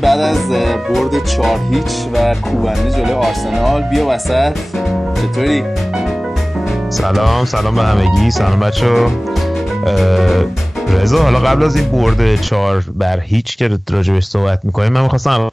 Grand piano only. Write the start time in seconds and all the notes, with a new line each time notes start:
0.22 A#3 B3 C#4 F#4 A#4
0.36 B4
0.52 A#3 B3 C#4 F4 C#5
0.66 B4 D#5
0.85 C#5
0.96 A#4
1.14 B4
1.26 F4 C#5
1.44 B4
1.74 F4 A#4
1.85 A#3 B3 D#4 F4
2.44 G#3 A#3 C#4 F4
2.76 C#5
2.93 F5
3.04 A#4 F#5
3.21 G#5
3.35 G#3 A#3 C#4 F4
3.52 F5
3.57 D5
3.82 F5
4.12 D#5
4.25 G#4 D5
4.74 F#3 A#3 C#4 F4
5.06 A#4
5.17 B4
5.35 C#5
5.47 F#4 D#5
5.59 C5
5.64 C#5
5.77 D#5
5.94 G#3 B3 D#4 F4 F#5
6.05 G#4 D#5
6.24 B4
6.36 D#5
6.55 F#3 G#3 D4 F4
6.67 G#4 D5
7.15 D#2 F#3 A#3 C#4 G#4
7.75 F#3 A#3 C#4 F4 F5
7.89 F#5
8.06 A#5
8.19 G#5
8.34 G#3 A#3 C#4 F#4 F#5
8.48 E5
8.67 C#5
8.80 A#4
8.95 G3 A#3 C#4 E4 F#4
9.08 G4
9.24 G3 A#3 C#4 E4 A#4
9.39 C#5
9.58 A#4
9.70 B4
10.00 G#4
10.18 F#4
10.27 A#3 B3 C#4 F#4
10.75 A#3 B3 D#4 G#4
11.20 B4
11.47 A#3 B3 D#4 F4
11.66 A#4
11.78 C#5